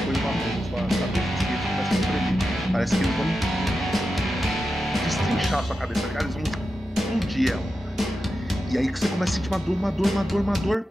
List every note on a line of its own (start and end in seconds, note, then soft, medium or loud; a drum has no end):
0.02 0.14 B0 medium
0.02 0.13 B1 medium
0.02 0.14 F#2 medium
0.14 0.50 A1 loud
0.14 0.51 A2 medium
0.14 0.51 E3 loud
0.14 0.52 A3 medium
0.14 kick loud
0.40 china medium
0.51 0.75 B0 medium
0.51 0.72 B1 medium
0.51 0.72 F#2 medium
0.77 0.89 B0 medium
0.77 0.89 B1 medium
0.77 0.89 F#2 medium
0.90 1.02 B0 medium
0.90 1.01 B1 medium
0.90 1.01 F#2 medium
0.90 snare loud
0.90 china medium
1.02 1.14 B0 medium
1.02 1.15 B1 medium
1.02 1.14 F#2 medium
1.15 1.38 F#1 medium
1.15 1.39 F#2 medium
1.15 1.40 C#3 medium
1.15 1.40 F#3 loud
1.15 kick loud
1.40 1.64 B0 medium
1.40 1.64 B1 medium
1.40 1.65 F#2 loud
1.40 1.65 B2 loud
1.40 kick loud
1.40 china medium
1.65 1.89 G1 loud
1.65 1.89 G2 medium
1.65 1.90 D3 medium
1.65 1.90 G3 medium
1.90 2.02 B0 medium
1.90 2.01 B1 medium
1.90 2.02 F#2 medium
1.90 snare loud
1.90 china medium
2.02 2.26 B0 loud
2.02 2.27 B1 medium
2.02 2.28 F#2 medium
2.02 2.28 B2 medium
2.02 kick loud
2.28 2.40 B0 medium
2.28 2.39 B1 medium
2.28 2.40 F#2 medium
2.40 2.52 C#1 loud
2.40 2.52 C#2 medium
2.40 2.53 G#2 loud
2.40 kick loud
2.40 china medium
2.53 2.65 A1 medium
2.53 2.65 A2 medium
2.53 2.65 E3 loud
2.66 2.89 B0 medium
2.66 2.86 B1 medium
2.66 2.86 F#2 medium
2.91 3.03 B0 medium
2.91 3.04 B1 medium
2.91 3.04 F#2 medium
2.91 snare loud
2.91 china medium
3.04 3.39 A1 medium
3.04 3.41 A2 medium
3.04 3.42 E3 loud
3.04 3.42 A3 medium
3.04 kick loud
3.41 3.65 F#1 medium
3.41 3.66 F#2 medium
3.41 3.67 C#3 medium
3.41 3.67 F#3 medium
3.41 kick loud
3.41 china medium
3.67 3.79 E1 loud
3.67 3.79 E2 medium
3.67 3.79 B2 loud
3.67 kick loud
3.79 4.15 F#1 medium
3.79 4.17 F#2 medium
3.79 4.17 C#3 medium
3.79 4.17 F#3 medium
3.92 snare loud
3.92 china medium
4.17 4.41 B0 medium
4.17 4.42 B1 medium
4.17 4.43 F#2 medium
4.17 4.44 B2 medium
4.17 kick loud
4.42 4.90 D1 loud
4.42 4.92 D2 loud
4.42 4.93 A2 loud
4.42 4.93 D3 loud
4.42 kick loud
4.42 china medium
4.93 5.17 B0 loud
4.93 5.18 B1 medium
4.93 5.18 F#2 medium
4.93 5.19 B2 medium
4.93 snare medium
5.06 high tom medium
5.18 5.43 G1 medium
5.18 5.43 G2 medium
5.18 5.44 D3 medium
5.18 5.44 G3 medium
5.18 mid tom medium
5.31 floor tom loud
5.44 5.68 B0 medium
5.44 kick loud
5.44 crash loud
5.69 5.93 B0 medium
5.95 6.19 B0 medium
5.95 snare medium
5.95 ride bell medium
6.20 6.44 B0 medium
6.20 kick medium
6.45 6.70 B0 medium
6.45 kick medium
6.45 ride bell medium
6.71 6.95 B0 medium
6.96 7.44 B0 medium
6.96 snare loud
6.96 ride bell medium
7.22 kick medium
7.47 7.72 B0 medium
7.47 kick loud
7.47 ride bell medium
7.73 7.97 B0 medium
7.98 8.23 B0 medium
7.98 snare loud
7.98 ride bell medium
8.24 8.49 B0 medium
8.24 kick medium
8.50 8.74 F#1 medium
8.50 kick loud
8.50 ride bell medium
8.76 9.00 B0 medium
9.01 9.25 G1 medium
9.01 snare medium
9.01 ride bell medium
9.27 9.51 C#1 medium
9.27 kick medium
9.52 9.77 B0 medium
9.52 ride bell medium
9.78 10.02 B0 medium
10.04 10.28 B0 medium
10.04 snare medium
10.04 ride bell medium
10.30 10.54 B0 medium
10.30 kick medium
10.55 10.74 B0 medium
10.55 kick loud
10.55 ride bell medium